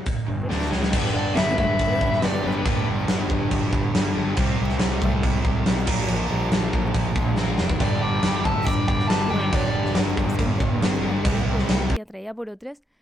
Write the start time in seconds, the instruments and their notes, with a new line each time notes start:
0.06 kick, open hi-hat
0.28 fingered electric bass G1, overdriven electric guitar G2 D3
0.49 fingered electric bass D2, overdriven electric guitar D3 A3 D4, snare
0.61 snare
0.70 fingered electric bass C#2, overdriven electric guitar C#3 G#3 C#4, snare
0.83 snare
0.92 fingered electric bass G1, overdriven electric guitar G2 D3 G3 B3 D4, lead electric guitar G4 B4, kick, crash
1.14 fingered electric bass G1, lead electric guitar A4 D5
1.36 fingered electric bass G1, lead electric guitar B4 E5, snare, crash
1.58 fingered electric bass G1, lead electric guitar B4 E5, kick
1.79 fingered electric bass G1, kick, crash
2.01 fingered electric bass G1, kick
2.13 snare
2.22 fingered electric bass G1, lead electric guitar G4 D5, snare, crash
2.43 fingered electric bass G1, overdriven electric guitar D3 G3 B3 D4, lead electric guitar B4
2.48 overdriven electric guitar G2, lead electric guitar G4
2.65 fingered electric bass G1, overdriven electric guitar G2 D3 G3 B3 D4, kick, crash
2.88 fingered electric bass G1
3.08 fingered electric bass G1, snare, crash
3.30 fingered electric bass G1, kick
3.51 fingered electric bass G1, kick, crash
3.72 fingered electric bass G1, kick
3.94 fingered electric bass G1, snare, crash
4.16 fingered electric bass G1, overdriven electric guitar G2 D3 G3 B3 D4
4.36 fingered electric bass C2, overdriven electric guitar C3 G3 C4, kick, crash
4.40 overdriven electric guitar E4
4.60 fingered electric bass C2
4.70 snare
4.79 fingered electric bass C2, snare, crash
5.02 fingered electric bass C2, kick
5.23 fingered electric bass C2, kick, crash
5.44 fingered electric bass C2, kick
5.66 fingered electric bass B1, snare, crash
5.86 fingered electric bass A#1, overdriven electric guitar A#2 D3 F3 A#3, kick, crash
5.90 overdriven electric guitar D4
6.08 fingered electric bass A#1, crash
6.30 fingered electric bass A#1
6.52 fingered electric bass A#1, snare, crash
6.73 fingered electric bass A#1, kick
6.94 fingered electric bass A#1, kick, crash
7.15 fingered electric bass A#1, kick
7.36 fingered electric bass A#1, overdriven electric guitar A#2 D3 F3 A#3 D4, snare
7.58 fingered electric bass F1, snare
7.69 kick
7.78 fingered electric bass G1, overdriven electric guitar G2 D3 G3 B3 D4, lead electric guitar G4 D5, kick, crash
8.01 fingered electric bass G1, lead electric guitar D5 G5
8.23 fingered electric bass G1, snare, crash
8.45 fingered electric bass G1, lead electric guitar E5 A5, kick
8.65 fingered electric bass G1, lead electric guitar D5 G5, kick, crash
8.88 fingered electric bass G1, lead electric guitar D5 G5, kick
8.99 snare
9.08 fingered electric bass G1, lead electric guitar D5 A5, snare, crash
9.29 fingered electric bass G1, overdriven electric guitar G2 D3 G3 B3 D4, lead electric guitar D5 G5
9.49 overdriven electric guitar G2 D3 G3 B3 D4, crash
9.53 fingered electric bass G1, overdriven electric guitar G3, lead electric guitar G4 D5, kick
9.73 fingered electric bass G1
9.85 snare
9.94 fingered electric bass G1, snare, crash
10.17 fingered electric bass G1, kick
10.39 fingered electric bass G1, kick, crash
10.60 fingered electric bass G1, kick
10.80 fingered electric bass G1, snare, crash
11.01 fingered electric bass G1, overdriven electric guitar G2 D3 G3 B3 D4
11.24 fingered electric bass C2, overdriven electric guitar C3 G3 C4 E4, kick, crash
11.45 fingered electric bass C2
11.58 snare
11.68 fingered electric bass C2, snare, crash
11.90 fingered electric bass C2, kick